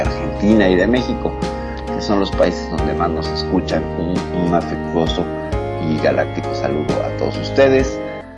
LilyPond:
<<
  \new Staff \with { instrumentName = "Tonewheel organ" } { \time 6/8 \key aes \mixolydian \tempo 4. = 44 << { <c'' bes''>2. | <ees'' bes''>2. | <f'' des'''>4. <ees'' c'''>4. | } \\ { aes'2. | g'2. | aes'2. | } >> }
  \new Staff \with { instrumentName = "Grand piano" } { \time 6/8 \key aes \mixolydian <bes c' aes'>8 <bes c' aes'>8 <bes c' aes'>8 <bes c' aes'>8 <bes c' aes'>8 <bes c' aes'>8 | <bes ees' g'>8 <bes ees' g'>8 <bes ees' g'>8 <bes ees' g'>8 <bes ees' g'>8 <bes ees' g'>8 | <des' f' aes'>8 <des' f' aes'>8 <des' f' aes'>8 <c' ees' aes'>8 <c' ees' aes'>8 <c' ees' aes'>8 | }
  \new Staff \with { instrumentName = "Steel-string acoustic guitar" } { \time 6/8 \key aes \mixolydian <ees aes'>8 c'8 aes'8 c'8 bes8 c'8 | <ees g'>8 ees'8 g'8 ees'8 bes8 ees'8 | <aes f'>8 des'8 f'8 ees8 aes8 c'8 | }
  \new Staff \with { instrumentName = "Fingered electric bass" } { \clef bass \time 6/8 \key aes \mixolydian c,2. | ees,2. | aes,,4. aes,,4 r8 | }
  \new DrumStaff \with { instrumentName = "Drums" } \drummode { \time 6/8 <bd cymr>8 cymr8 cymr8 <cymr sn>8 cymr8 <bd cymr>8 | <bd cymr>8 cymr8 cymr8 <cymr sn>8 cymr8 <bd cymr>8 | <bd cymr>8 cymr8 cymr8 <cymr sn>8 cymr8 <bd cymr>8 | }
>>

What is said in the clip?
Argentina y de México, que son los países donde más nos escuchan. Un, afectuoso y galáctico saludo a todos ustedes.